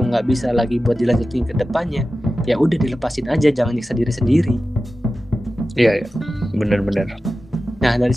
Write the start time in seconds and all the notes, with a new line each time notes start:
0.01 taiko low-mid, taiko high
0.29 taiko low-mid, taiko high
0.43 taiko high
0.57 taiko low-mid, taiko high
0.85 taiko low-mid
0.99 taiko high
1.13 taiko, taiko low-mid, taiko mid, taiko high
1.42 taiko
1.55 taiko low-mid, taiko mid, taiko high
1.70 taiko high
1.96 taiko low-mid, taiko mid
2.13 taiko high
2.24 taiko low-mid, taiko mid, taiko high
2.38 taiko low-mid, taiko mid
2.54 taiko high
2.67 taiko high
2.80 taiko low-mid, taiko mid, taiko high
3.23 taiko high
3.37 taiko low-mid, taiko high
3.65 taiko low-mid, taiko high
3.78 taiko high
3.92 taiko low-mid, taiko high
4.07 taiko low-mid
4.20 taiko low-mid, taiko high
4.34 taiko high
4.48 taiko low-mid, taiko high
4.76 taiko low-mid, taiko high
5.04 taiko low-mid, taiko high
5.32 taiko low-mid, taiko high
5.46 taiko high
5.58 taiko mid, taiko high
5.86 taiko mid, taiko high
6.01 taiko high
6.14 taiko mid, taiko high
6.28 taiko mid
6.42 taiko mid, taiko high
6.58 taiko high
6.70 taiko mid, taiko high
6.98 taiko mid, taiko high
7.25 taiko mid, taiko high
7.53 taiko mid, taiko high
7.67 taiko high
7.81 taiko low-mid, taiko high
8.09 taiko low-mid, taiko high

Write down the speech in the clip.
nggak bisa lagi buat dilanjutin ke depannya ya udah dilepasin aja jangan nyiksa diri sendiri. Iya ya bener-bener nah dari